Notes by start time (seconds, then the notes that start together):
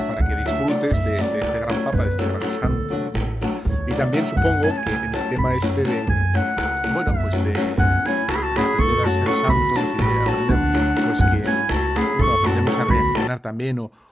Already playing: F#3 A3 E5
0.00 D4 F#4
0.08 davul high
0.19 D2 F#5, davul low
0.33 davul high
0.45 F#3 A3 D4 F#4 E5, davul high
0.68 F#3 A3 D4 F#4 D5, davul high
0.80 davul high
0.90 F#2 E5, davul low
1.18 F#3 A3 C#4 F#4 D5, davul high
1.30 davul high
1.41 C#2, davul high
1.69 F#3 A3 C#4 F#4 C#5, davul high
1.92 F#2 B4, davul low
2.18 F#3 A3 C#4 F#4 A4, davul high
2.31 davul high
2.40 F#3 A3 C#4 F#4, davul high
2.53 davul high
2.63 D2, davul low
2.90 F#3 A3 D4 F#4
3.03 davul high
3.14 A1, davul high
3.41 F#3 A3 D4 F#4, davul high
3.55 davul high
3.65 D2 C#5, davul low
3.90 F#3 A3 D4 F#4 D5, davul high
4.03 davul high
4.12 F#3 A3 D4 F#4 E5, davul high
4.26 davul high
4.36 F#2 F#5, davul low
4.63 F#3 A3 C#4 F#4 G#5, davul high
4.70 A5
4.76 G#5, davul high
4.86 C#2, davul high
5.13 F#3 A3 C#4 F#4 A5, davul high
5.36 F#2 B5, davul low
5.62 F#3 A3 C#4 F#4, davul high
5.74 davul high
5.84 F#3 A3 C#4 F#4 A5, davul high
5.97 davul high
6.07 F#2 G#5, davul low
6.34 F#3 A3 C#4 F#4 F#5, davul high
6.47 davul high
6.57 C#2, davul high
6.71 davul high
6.83 F#3 A3 C#4 F#4, davul high
6.96 davul high
7.07 F#2 E5, davul low
7.21 davul high
7.32 F#3 A3 C#4 F#4, davul high
7.44 davul high
7.55 F#3 A3 C#4 F#4, davul high
7.67 davul high
7.78 F#2 C#4 F#5, davul low
7.92 davul high
8.05 F#3 A3 C#4 E4 F#4 G#5, davul high
8.17 davul high
8.28 C#2 F#4 A5, davul high
8.35 G#4 B5
8.42 F#4 A5
8.56 F#3 A3 C#4 F#4 G#4 B5, davul high
8.68 davul high
8.78 F#2 A4 C#6, davul low
9.04 F#3 A3 C#4 F#4 A5
9.15 davul high
9.26 F#3 A3 C#4 F#4 A4 C#6, davul high
9.37 davul high
9.47 D2 F#4 B5, davul low
9.62 davul high
9.75 F#3 A3 D4 F#4 A5, davul high
9.87 davul high
9.98 A1 F#4 B5, davul high
10.25 F#3 A3 D4 F#4 A5, davul high
10.39 davul high
10.49 D2 D4 F#5, davul low
10.74 F#3 A3 D4 F#4, davul high
10.86 davul high
10.96 F#3 A3 D4 F#4, davul high
11.08 davul high
11.19 F#2 C#4 F#5, davul low
11.33 davul high
11.44 F#3 A3 C#4 E4 F#4 G#5, davul high
11.58 davul high
11.69 C#2 F#4 A5, davul high
11.95 F#3 A3 C#4 F#4 G#4 B5, davul high
12.08 davul high
12.19 F#2 A4 C#6, davul low
12.44 F#3 A3 C#4 F#4 A5, davul high
12.55 davul high
12.65 F#3 A3 C#4 F#4 A4 C#6, davul high
12.78 davul high
12.88 D2 F#4 B5, davul low
13.02 davul high
13.15 F#3 A3 D4 F#4 A5, davul high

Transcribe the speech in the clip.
para que disfrutes de, este gran papa, de este gran santo, ¿no? Y también supongo que en el tema este de, bueno, pues de, de aprender a ser santos y de aprender, pues que, bueno, aprendemos a reaccionar también o,